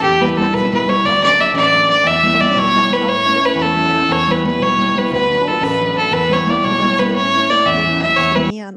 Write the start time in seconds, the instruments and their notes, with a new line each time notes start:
0.02 grand piano E2, fiddle G4
0.21 grand piano G3 B3 E4, fiddle B4
0.37 grand piano G3 B3 E4, fiddle A4
0.54 grand piano B1, fiddle B4
0.73 grand piano G3 B3 E4, fiddle B4
0.87 grand piano G3 B3 E4, fiddle C#5
1.04 grand piano D2, fiddle D5
1.22 grand piano F#3 A3 D4, fiddle D5
1.38 grand piano F#3 A3 D4, fiddle E5
1.54 grand piano A1, fiddle D5
1.71 grand piano F#3 A3 D4
1.88 grand piano F#3 A3 D4, fiddle D5
2.04 grand piano E2, fiddle E5
2.23 grand piano G3 B3 E4
2.40 grand piano G3 B3 E4, fiddle D5
2.55 grand piano B1, fiddle C#5
2.73 grand piano G3 B3 E4
2.90 grand piano G3 B3 E4, fiddle B4
3.06 grand piano A2, fiddle C#5
3.25 grand piano A3 C#4 E4
3.40 grand piano A3 C#4 E4
3.46 fiddle B4
3.55 grand piano E2
3.62 fiddle A4
3.75 grand piano A3 C#4 E4
3.92 grand piano A3 C#4 E4
4.09 grand piano E2, fiddle C#5
4.27 grand piano G3 B3 E4
4.31 fiddle B4
4.44 grand piano G3 B3 E4, fiddle B4
4.59 grand piano B1, fiddle C#5
4.78 grand piano G3 B3 E4
4.95 grand piano G3 B3 E4, fiddle B4
5.10 grand piano D2, fiddle B4
5.30 grand piano F#3 A3 D4
5.41 grand piano F#3 A3, fiddle B4
5.46 grand piano D4, fiddle A4
5.61 grand piano A1, fiddle B4
5.79 grand piano F#3 A3 D4
5.94 grand piano F#3 A3 D4, fiddle A4
6.11 grand piano E2, fiddle B4
6.29 grand piano G3 B3 E4, fiddle C#5
6.47 grand piano G3 B3 E4, fiddle D5
6.64 grand piano B1, fiddle C#5
6.81 grand piano G3 B3 E4
6.99 grand piano G3 B3 E4, fiddle B4
7.16 grand piano A2, fiddle C#5
7.33 grand piano A3 C#4 E4
7.50 grand piano A3 C#4 E4, fiddle D5
7.65 grand piano E2, fiddle E5
7.86 grand piano A3 C#4 E4
8.01 grand piano A3 C#4 E4, fiddle E5
8.16 grand piano E2, fiddle C#5
8.35 grand piano G3 B3 E4, fiddle B4